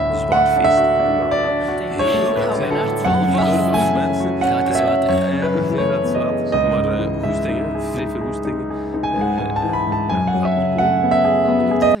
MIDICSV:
0, 0, Header, 1, 2, 480
1, 0, Start_track
1, 0, Tempo, 682594
1, 2146, Time_signature, 5, 2, 24, 8
1, 3586, Tempo, 720288
1, 5986, Tempo, 700935
1, 8210, End_track
2, 0, Start_track
2, 0, Title_t, "Grand piano"
2, 0, Program_c, 0, 0
2, 0, Control_c, 0, 64, 127
2, 0, Note_on_c, 0, 38, 62
2, 0, Note_on_c, 0, 45, 50
2, 0, Note_on_c, 0, 76, 87
2, 69, Note_on_c, 0, 50, 47
2, 159, Note_off_c, 0, 45, 0
2, 219, Note_off_c, 0, 76, 0
2, 224, Note_on_c, 0, 78, 110
2, 236, Note_on_c, 0, 57, 51
2, 320, Note_off_c, 0, 50, 0
2, 396, Note_on_c, 0, 62, 51
2, 453, Note_on_c, 0, 76, 107
2, 461, Note_off_c, 0, 78, 0
2, 483, Note_off_c, 0, 57, 0
2, 544, Note_on_c, 0, 66, 59
2, 641, Note_off_c, 0, 62, 0
2, 700, Note_on_c, 0, 62, 61
2, 793, Note_off_c, 0, 66, 0
2, 859, Note_on_c, 0, 66, 52
2, 924, Note_on_c, 0, 74, 97
2, 929, Note_off_c, 0, 76, 0
2, 951, Note_off_c, 0, 62, 0
2, 1014, Note_on_c, 0, 62, 56
2, 1111, Note_off_c, 0, 66, 0
2, 1183, Note_on_c, 0, 66, 56
2, 1271, Note_off_c, 0, 62, 0
2, 1342, Note_on_c, 0, 62, 45
2, 1402, Note_on_c, 0, 73, 100
2, 1412, Note_off_c, 0, 74, 0
2, 1437, Note_off_c, 0, 66, 0
2, 1502, Note_on_c, 0, 57, 60
2, 1599, Note_off_c, 0, 62, 0
2, 1653, Note_off_c, 0, 73, 0
2, 1658, Note_on_c, 0, 71, 75
2, 1663, Note_on_c, 0, 45, 46
2, 1760, Note_off_c, 0, 57, 0
2, 1820, Note_on_c, 0, 50, 51
2, 1901, Note_on_c, 0, 69, 83
2, 1903, Note_off_c, 0, 71, 0
2, 1921, Note_off_c, 0, 45, 0
2, 1997, Note_on_c, 0, 45, 44
2, 2081, Note_off_c, 0, 50, 0
2, 2117, Note_off_c, 0, 38, 0
2, 2141, Note_on_c, 0, 78, 99
2, 2145, Note_off_c, 0, 69, 0
2, 2148, Note_on_c, 0, 42, 63
2, 2153, Note_off_c, 0, 45, 0
2, 2158, Control_c, 0, 64, 0
2, 2273, Control_c, 0, 64, 127
2, 2302, Note_on_c, 0, 49, 48
2, 2378, Note_on_c, 0, 76, 86
2, 2385, Note_off_c, 0, 78, 0
2, 2478, Note_on_c, 0, 52, 42
2, 2561, Note_off_c, 0, 49, 0
2, 2623, Note_off_c, 0, 76, 0
2, 2629, Note_on_c, 0, 80, 101
2, 2633, Note_on_c, 0, 57, 54
2, 2729, Note_off_c, 0, 52, 0
2, 2778, Note_on_c, 0, 61, 49
2, 2886, Note_off_c, 0, 57, 0
2, 2956, Note_on_c, 0, 66, 51
2, 3040, Note_off_c, 0, 61, 0
2, 3104, Note_on_c, 0, 78, 92
2, 3109, Note_off_c, 0, 80, 0
2, 3113, Note_on_c, 0, 61, 45
2, 3209, Note_off_c, 0, 66, 0
2, 3274, Note_on_c, 0, 66, 51
2, 3341, Note_on_c, 0, 76, 85
2, 3347, Note_off_c, 0, 78, 0
2, 3367, Note_off_c, 0, 61, 0
2, 3421, Note_on_c, 0, 61, 47
2, 3527, Note_off_c, 0, 66, 0
2, 3561, Note_off_c, 0, 42, 0
2, 3576, Note_on_c, 0, 73, 75
2, 3582, Note_on_c, 0, 42, 57
2, 3584, Note_off_c, 0, 61, 0
2, 3584, Note_off_c, 0, 76, 0
2, 3597, Control_c, 0, 64, 0
2, 3714, Control_c, 0, 64, 127
2, 3739, Note_on_c, 0, 49, 41
2, 3802, Note_on_c, 0, 71, 85
2, 3812, Note_off_c, 0, 73, 0
2, 3887, Note_on_c, 0, 52, 47
2, 3990, Note_off_c, 0, 49, 0
2, 4040, Note_on_c, 0, 73, 84
2, 4046, Note_off_c, 0, 71, 0
2, 4049, Note_on_c, 0, 57, 42
2, 4146, Note_off_c, 0, 52, 0
2, 4212, Note_on_c, 0, 59, 43
2, 4284, Note_on_c, 0, 75, 69
2, 4289, Note_off_c, 0, 73, 0
2, 4310, Note_off_c, 0, 57, 0
2, 4382, Note_on_c, 0, 68, 41
2, 4473, Note_off_c, 0, 59, 0
2, 4510, Note_off_c, 0, 42, 0
2, 4525, Note_off_c, 0, 75, 0
2, 4535, Note_on_c, 0, 75, 99
2, 4541, Note_off_c, 0, 68, 0
2, 4542, Note_on_c, 0, 37, 57
2, 4552, Control_c, 0, 64, 0
2, 4641, Control_c, 0, 64, 127
2, 4693, Note_on_c, 0, 44, 43
2, 4843, Note_on_c, 0, 52, 36
2, 4956, Note_off_c, 0, 44, 0
2, 5009, Note_on_c, 0, 76, 65
2, 5017, Note_on_c, 0, 56, 46
2, 5023, Note_off_c, 0, 75, 0
2, 5114, Note_off_c, 0, 52, 0
2, 5180, Note_on_c, 0, 63, 43
2, 5283, Note_off_c, 0, 56, 0
2, 5351, Note_on_c, 0, 68, 49
2, 5443, Note_off_c, 0, 63, 0
2, 5503, Note_off_c, 0, 76, 0
2, 5504, Note_on_c, 0, 63, 50
2, 5607, Note_off_c, 0, 68, 0
2, 5659, Note_on_c, 0, 68, 48
2, 5761, Note_off_c, 0, 63, 0
2, 5818, Note_on_c, 0, 63, 45
2, 5919, Note_off_c, 0, 68, 0
2, 5988, Note_on_c, 0, 68, 47
2, 6079, Note_off_c, 0, 63, 0
2, 6149, Note_on_c, 0, 63, 47
2, 6214, Note_on_c, 0, 80, 85
2, 6245, Note_off_c, 0, 68, 0
2, 6302, Note_on_c, 0, 56, 51
2, 6335, Note_on_c, 0, 78, 65
2, 6340, Note_off_c, 0, 80, 0
2, 6403, Note_off_c, 0, 63, 0
2, 6449, Note_on_c, 0, 80, 69
2, 6458, Note_on_c, 0, 44, 42
2, 6459, Note_off_c, 0, 78, 0
2, 6556, Note_off_c, 0, 56, 0
2, 6575, Note_off_c, 0, 80, 0
2, 6575, Note_on_c, 0, 81, 75
2, 6623, Note_on_c, 0, 52, 39
2, 6693, Note_on_c, 0, 83, 75
2, 6698, Note_off_c, 0, 81, 0
2, 6714, Note_off_c, 0, 44, 0
2, 6786, Note_on_c, 0, 44, 36
2, 6817, Note_off_c, 0, 83, 0
2, 6822, Note_on_c, 0, 81, 74
2, 6878, Note_off_c, 0, 52, 0
2, 6917, Note_off_c, 0, 37, 0
2, 6941, Note_on_c, 0, 80, 91
2, 6942, Note_off_c, 0, 81, 0
2, 6944, Note_off_c, 0, 44, 0
2, 6950, Note_on_c, 0, 42, 56
2, 6956, Control_c, 0, 64, 0
2, 7047, Control_c, 0, 64, 127
2, 7063, Note_off_c, 0, 80, 0
2, 7063, Note_on_c, 0, 78, 75
2, 7107, Note_on_c, 0, 54, 42
2, 7183, Note_on_c, 0, 76, 77
2, 7185, Note_off_c, 0, 78, 0
2, 7265, Note_on_c, 0, 49, 41
2, 7365, Note_off_c, 0, 54, 0
2, 7413, Note_on_c, 0, 78, 92
2, 7418, Note_on_c, 0, 57, 51
2, 7428, Note_off_c, 0, 76, 0
2, 7526, Note_off_c, 0, 49, 0
2, 7580, Note_on_c, 0, 59, 49
2, 7638, Note_on_c, 0, 76, 98
2, 7664, Note_off_c, 0, 78, 0
2, 7683, Note_off_c, 0, 57, 0
2, 7729, Note_on_c, 0, 68, 61
2, 7843, Note_off_c, 0, 59, 0
2, 7889, Note_on_c, 0, 59, 56
2, 7995, Note_off_c, 0, 68, 0
2, 8047, Note_on_c, 0, 68, 58
2, 8122, Note_on_c, 0, 75, 110
2, 8132, Note_off_c, 0, 76, 0
2, 8153, Note_off_c, 0, 59, 0
2, 8210, Note_off_c, 0, 42, 0
2, 8210, Note_off_c, 0, 68, 0
2, 8210, Note_off_c, 0, 75, 0
2, 8210, End_track
0, 0, End_of_file